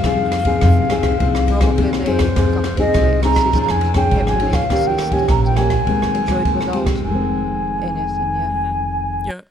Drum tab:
RD |x-xxx-xxx-xxx-xx|x-xxx-xxx-xxx-xx|x-xxx-xxx-xxx-xx|----------------|
SD |r-r-r-rr-r-r-r-r|r-r-r-rr-r-r-r-r|r-r-r-rr-r-r-r-r|----------------|
BD |o--oo--oo--oo--o|o--oo--oo--oo--o|o--oo--oo--oo--o|----------------|